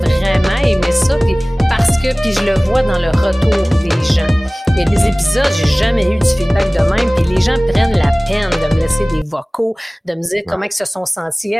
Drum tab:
HH |x--x--x--x--x-x-x-o--x--x--x--x--x--x-----x-----|x--x--x--x--x-x-x-x--x--x--x--x--x--x-----x-----|x--x--x--x--x-x-x-o--x--x--x--x--x--x-----x-----|x--x--x--x--x-x-x-x--x--x--x--x--x--x-----x-----|
CP |------------x-----------x-----------------------|------------------------x-----------------------|------------x-----------x-----------------------|------------------------x-----------------------|
SD |------------o-----------o-----------------------|------------------------o-----------------------|------------o-----------o-----------------------|------------------------o-----------------------|
BD |o--------o--------o-----------o-----o-----------|o-----o--o--------------------o-----------------|o--------o--------o-----------o-----o-----------|o-----o--o--------------------o-----------------|

HH |x--x--x--x--x-x-x-o--x--x--x--x--x--x-----x-----|x--x--x--x--x-x-x-x--x--x--x--x--x--x-----x-----|
CP |------------x-----------x-----------------------|------------------------x-----------------------|
SD |------------o-----------o-----------------------|------------------------o-----------------------|
BD |o--------o--------o-----------o-----o-----------|o-----o--o--------------------o-----------------|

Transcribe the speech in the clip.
vraiment aimer ça. Puis parce que, puis je le vois dans le retour des gens. Il y a des mm. épisodes, j'ai jamais eu du feedback de même, puis les gens prennent la peine de me laisser des vocaux, de me dire comment ils se sont sentis.